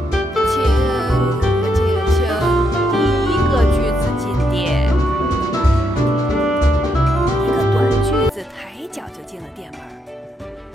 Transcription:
Already playing: D2
0.11 E2 G4, kick, snare, hi-hat pedal
0.33 A4, snare
0.43 G2, brush sweep, kick, snare
0.64 E3 G3 B3 D4 G4, kick, ride
0.76 A2, hi-hat pedal
0.99 E4
1.09 B2 E3 G3 B3 D4 F#4, brush sweep, kick, snare
1.30 snare
1.41 G2 G4, kick, snare, hi-hat pedal
1.62 A4, snare
1.74 F2, brush sweep, kick, snare
1.96 G4
2.06 D#2, kick, snare, hi-hat pedal
2.28 D#4, snare
2.39 B1 F4, brush sweep, kick, snare
2.71 A1 F4, kick, snare, hi-hat pedal
2.92 F#3 A3 B3 D4 G4
3.04 G1, brush sweep, kick, snare
3.26 F#4
3.35 E1 F#3 A3 B3 D4, kick, snare, hi-hat pedal
3.57 D4, kick, ride
3.69 F#1, brush sweep
4.01 A1, kick, snare, hi-hat pedal
4.06 B3
4.33 B1, brush sweep, kick, snare
4.38 D4
4.65 C2, kick, snare, hi-hat pedal
4.86 F#3 B3 C4 E4, snare
4.92 F#4
4.98 D2, brush sweep, kick, snare
5.19 F#3 B3 C4 E4
5.30 F#2, snare, hi-hat pedal
5.41 snare
5.52 E4, snare
5.64 G2, brush sweep, kick, snare, crash
5.96 B2 G3 A3 B3 D4 F#4, kick, snare, hi-hat pedal
6.17 snare
6.28 F#2 G3 A3 B3 D4 A4, brush sweep, kick, snare
6.61 D2, kick, snare, hi-hat pedal
6.72 snare
6.81 G4, muted upright bass stroke, snare
6.93 C2 E4, brush sweep, kick, snare
7.16 F4
7.25 A#1 G4, kick, snare, hi-hat pedal
7.46 G3 A#3 C4 C#4 E4, snare
7.58 G#1, brush sweep, kick, snare
7.79 G3 A#3 C4 C#4 G4
7.90 G1, kick, snare, hi-hat pedal
8.13 A4
8.23 F1, brush sweep, kick, snare

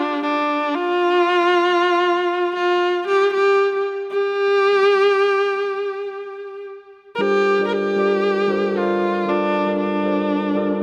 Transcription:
Already playing: D4
0.23 D4
0.74 F4
2.56 F4
3.08 G4
3.34 G4
4.11 G4
7.15 G3 D4 A#4
7.20 F4 G4 A4 A#4 C5
7.59 G3 D4 F4 A4 A#4 D5
7.67 A#4
7.73 G4
7.96 G3 D4 F4 A4 A#4 D5
8.48 G3 D4 F4 A4 A#4 C5
8.74 G3 D4 F4 A4 A#4 C5
8.83 D5
9.26 G3 D4 F4 A4 A#4 D5
9.67 G3 D4 F4 A4 A#4 D5
9.80 D4
10.03 G3 D4 F4 A4 A#4 C5
10.55 G3 D4 F4 A4 A#4 D5

